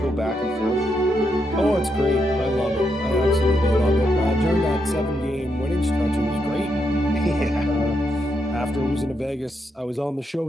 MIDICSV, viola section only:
0, 0, Header, 1, 2, 480
1, 0, Start_track
1, 0, Key_signature, 2, "major"
1, 0, Tempo, 423131
1, 281, Time_signature, 3, 2, 24, 8
1, 5071, Tempo, 459770
1, 11096, End_track
2, 0, Start_track
2, 0, Title_t, "Viola section"
2, 0, Program_c, 0, 48
2, 284, Note_on_c, 0, 66, 48
2, 622, Note_off_c, 0, 66, 0
2, 655, Note_on_c, 0, 64, 48
2, 769, Note_off_c, 0, 64, 0
2, 785, Note_on_c, 0, 66, 55
2, 897, Note_off_c, 0, 66, 0
2, 906, Note_on_c, 0, 67, 54
2, 1016, Note_on_c, 0, 66, 56
2, 1018, Note_off_c, 0, 67, 0
2, 1252, Note_off_c, 0, 66, 0
2, 1264, Note_on_c, 0, 69, 55
2, 1375, Note_off_c, 0, 69, 0
2, 1386, Note_on_c, 0, 67, 47
2, 1495, Note_off_c, 0, 67, 0
2, 1496, Note_on_c, 0, 66, 44
2, 1587, Note_off_c, 0, 66, 0
2, 1733, Note_on_c, 0, 64, 50
2, 1845, Note_off_c, 0, 64, 0
2, 1848, Note_on_c, 0, 62, 43
2, 1895, Note_off_c, 0, 62, 0
2, 1959, Note_on_c, 0, 66, 46
2, 2050, Note_off_c, 0, 66, 0
2, 2210, Note_on_c, 0, 67, 52
2, 2901, Note_off_c, 0, 67, 0
2, 3154, Note_on_c, 0, 67, 56
2, 3245, Note_off_c, 0, 67, 0
2, 3520, Note_on_c, 0, 66, 54
2, 3626, Note_off_c, 0, 66, 0
2, 3628, Note_on_c, 0, 67, 63
2, 3739, Note_off_c, 0, 67, 0
2, 3765, Note_on_c, 0, 69, 51
2, 3868, Note_on_c, 0, 67, 54
2, 3869, Note_off_c, 0, 69, 0
2, 3959, Note_off_c, 0, 67, 0
2, 4115, Note_on_c, 0, 71, 59
2, 4220, Note_off_c, 0, 71, 0
2, 4228, Note_on_c, 0, 69, 53
2, 4272, Note_off_c, 0, 69, 0
2, 4345, Note_on_c, 0, 67, 49
2, 4576, Note_off_c, 0, 67, 0
2, 4586, Note_on_c, 0, 66, 48
2, 4700, Note_off_c, 0, 66, 0
2, 4721, Note_on_c, 0, 64, 42
2, 4832, Note_off_c, 0, 64, 0
2, 4839, Note_on_c, 0, 66, 46
2, 5079, Note_off_c, 0, 66, 0
2, 5091, Note_on_c, 0, 67, 52
2, 5801, Note_off_c, 0, 67, 0
2, 6035, Note_on_c, 0, 62, 33
2, 9699, Note_off_c, 0, 62, 0
2, 11096, End_track
0, 0, End_of_file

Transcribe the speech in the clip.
go back and forth. Oh, it's great. I love it. I absolutely love it. Uh, during that seven game winning stretch, it was great. Yeah. But, uh, after losing to Vegas, I was on the show